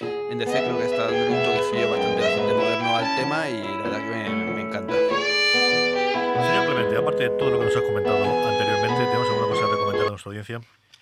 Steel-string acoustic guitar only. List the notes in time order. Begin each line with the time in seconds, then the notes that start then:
0.01 E2 G#4
0.46 B3
0.66 E3
1.08 G#4
1.29 B2 B3
1.72 G#3
1.93 F#2
2.34 G#2
2.55 A2 E4
2.98 C#4
3.19 E3
3.63 E4
3.85 E2 C#4
4.27 A3
4.47 E3
4.88 E4
5.10 E2 G#4
5.53 B3
5.72 E3
6.14 B3
6.34 B2 B3
6.77 G#3
6.98 E3
7.41 G#4
7.60 E2 G#4
8.05 B3
8.26 E3
8.68 G#4
8.89 B2 B3
9.30 G#3
9.51 E3
9.93 G#4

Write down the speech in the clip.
en DC creo que está dándole un toquecillo bastante, bastante moderno al tema y la verdad que me, encanta. Señor Clemente, aparte de todo lo que nos has comentado anteriormente, ¿tenemos alguna cosa que recomendar a nuestra audiencia?